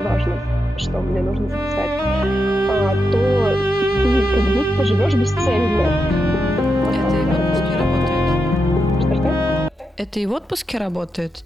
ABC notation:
X:1
M:4/4
L:1/16
Q:1/4=124
K:Fdor
V:1 name="Viola"
D4 z8 D4 | E2 G6 G8- | G12 F4 | E2 D4 C6 E4 |
F8 z4 E4 |]
V:2 name="Felt piano" clef=bass
z16 | z16 | z16 | E,2 F,2 A,2 C2 E2 E,2 F,2 A,2 |
C2 C2 E,2 F,2 A,2 C2 E2 E,2 |]
V:3 name="Double bass section" clef=bass
B,,,3 B,,,3 F,,,8 z2 | C,,6 G,,,8 z2 | C,,3 C,,3 G,,,6 F,,3 D,, | F,,,6 C,,8 z2 |
F,,,3 F,,,3 C,,8 z2 |]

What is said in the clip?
важно, что мне нужно записать, а, то ты как будто живешь бесцельно. Вот это так, и в отпуске работает? Что-что? Это и в отпуске работает?